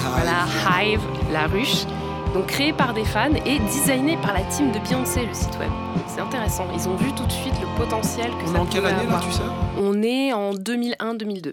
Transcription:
0.00 0.17 F3 medium
0.00 0.17 A3 medium
0.00 0.70 C4 medium
0.00 0.95 C4 medium
0.17 0.39 C2 medium
0.17 1.48 C3 medium
0.17 1.49 C3 medium
0.17 0.70 D#4 medium
0.17 kick loud
0.17 open hi-hat medium
0.44 0.65 C2 medium
0.44 1.19 D#3 medium
0.44 1.21 G3 medium
0.69 0.91 C2 medium
0.69 1.45 G3 medium
0.69 1.47 C4 medium
0.69 snare loud
0.69 open hi-hat medium
0.86 1.48 G4 loud
0.95 1.17 C2 medium
0.95 1.73 D#3 medium
0.95 3.04 C4 medium
0.95 kick medium
1.21 1.43 C2 medium
1.21 1.72 D#3 medium
1.21 2.52 G3 medium
1.21 kick loud
1.21 open hi-hat medium
1.47 1.69 C3 medium
1.47 1.98 G3 medium
1.47 2.00 C4 medium
1.47 2.51 G4 medium
1.47 kick medium
1.73 2.17 D#2 medium
1.73 2.51 D#3 medium
1.73 3.04 D#3 medium
1.73 snare loud
1.73 open hi-hat medium
2.00 2.77 G3 medium
2.00 2.79 C4 medium
2.26 2.48 C2 medium
2.26 3.57 C3 medium
2.26 3.58 C3 medium
2.26 kick loud
2.26 open hi-hat medium
2.52 2.75 C2 medium
2.52 3.29 D#3 medium
2.52 3.30 G3 medium
2.66 snare soft
2.78 3.23 C2 medium
2.78 3.56 G3 medium
2.78 3.57 C4 medium
2.78 snare loud
2.78 open hi-hat medium
3.05 3.84 D#3 medium
3.05 5.15 C4 medium
3.05 4.08 D#5 loud
3.05 kick medium
3.30 3.54 C2 medium
3.30 3.81 D#3 medium
3.30 4.36 G3 medium
3.30 kick loud
3.30 open hi-hat medium
3.57 3.80 C2 medium
3.57 4.08 G3 medium
3.57 4.10 C4 medium
3.57 kick medium
3.82 4.27 C3 medium
3.82 4.35 D#3 medium
3.82 4.36 D#3 medium
3.82 snare loud
3.82 open hi-hat medium
4.09 4.36 G3 medium
4.09 4.89 C4 medium
4.09 high tom medium
4.24 snare medium
4.36 4.58 F1 medium
4.36 4.61 F3 medium
4.36 5.15 F3 medium
4.36 kick loud
4.36 open hi-hat medium
4.36 crash loud
4.61 4.84 F1 medium
4.61 5.41 F3 medium
4.61 5.41 A3 medium
4.61 5.64 F4 loud
4.89 5.10 F1 medium
4.89 5.67 A3 medium
4.89 5.68 C4 medium
4.89 snare loud
4.89 open hi-hat medium
5.15 5.37 F1 medium
5.15 5.93 F3 medium
5.15 7.24 C4 medium
5.15 kick medium
5.41 5.63 F1 medium
5.41 5.93 F3 medium
5.41 6.73 A3 medium
5.41 kick loud
5.41 open hi-hat medium
5.67 5.89 F2 medium
5.67 6.19 A3 medium
5.67 6.19 C4 medium
5.67 kick medium
5.93 6.37 A1 medium
5.93 6.45 F3 medium
5.93 snare loud
5.93 open hi-hat medium
6.19 6.99 A3 medium
6.19 6.99 C4 medium
6.45 6.68 F1 medium
6.45 6.72 F3 medium
6.45 7.25 F3 medium
6.45 kick loud
6.45 open hi-hat medium
6.72 6.94 F1 medium
6.72 7.50 F3 medium
6.72 7.52 A3 medium
6.87 snare soft
6.99 7.42 F1 medium
6.99 7.77 A3 medium
6.99 7.78 C4 medium
6.99 snare loud
6.99 open hi-hat medium
7.25 8.04 F3 medium
7.25 9.34 C4 medium
7.25 8.28 D#5 loud
7.25 kick medium
7.51 7.73 F1 medium
7.51 8.03 F3 medium
7.51 8.82 A3 medium
7.51 kick loud
7.51 open hi-hat medium
7.77 7.99 F1 medium
7.77 8.29 A3 medium
7.77 8.30 C4 medium
7.77 kick medium
8.03 8.47 F2 medium
8.03 8.55 F3 medium
8.03 8.56 F3 medium
8.03 snare loud
8.03 open hi-hat medium
8.30 9.08 A3 medium
8.30 9.09 C4 medium
8.56 8.78 F1 loud
8.56 8.81 F3 medium
8.56 9.35 F3 medium
8.56 kick loud
8.56 open hi-hat medium
8.82 9.04 F1 medium
8.82 9.60 F3 medium
8.82 9.61 A3 medium
8.82 9.80 F4 loud
9.08 9.30 F1 loud
9.08 9.80 A3 medium
9.08 9.80 C4 medium
9.08 snare loud
9.08 open hi-hat medium
9.34 9.57 F1 medium
9.34 9.80 F3 medium
9.34 9.80 C4 medium
9.34 kick medium
9.60 9.80 F1 medium
9.60 9.80 F3 medium
9.60 9.80 A3 medium
9.60 kick loud
9.60 open hi-hat medium

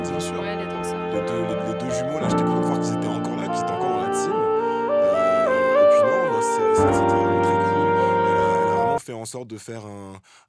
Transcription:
0.00 2.22 F2 medium
0.00 2.07 F3 medium
0.00 2.22 F3 soft
0.00 2.25 A3 soft
0.00 6.77 C4 medium
0.00 2.07 D#4 medium
0.00 2.26 D#4 soft
0.00 2.27 G4 medium
0.00 4.48 A4 medium
0.75 1.33 A4 soft
1.13 1.84 C5 soft
1.49 2.08 D5 soft
1.89 2.47 D#5 soft
2.21 6.80 A#2 medium
2.21 6.77 D3 medium
2.21 6.81 F3 medium
2.21 8.92 A#3 medium
2.27 6.83 C4 soft
2.27 6.84 D4 soft
2.32 6.85 A4 medium
3.49 3.79 F4 medium
3.78 4.04 F#4 medium
4.02 4.33 G4 medium
4.32 4.61 A4 medium
4.53 8.92 G4 medium
4.60 4.90 A#4 medium
4.89 5.16 D5 medium
5.14 5.49 E5 loud
5.47 5.77 C5 medium
5.76 6.05 D5 medium
6.04 6.30 C5 medium
6.29 6.61 A#4 medium
6.60 6.91 A4 medium
6.77 8.98 G2 medium
6.77 8.98 G3 medium
6.81 8.92 F3 medium
6.81 8.98 C#4 medium
6.86 8.98 F4 medium
6.86 8.98 A#4 medium
7.99 8.71 C5 soft
8.37 8.96 C#5 soft
8.75 8.98 F5 soft

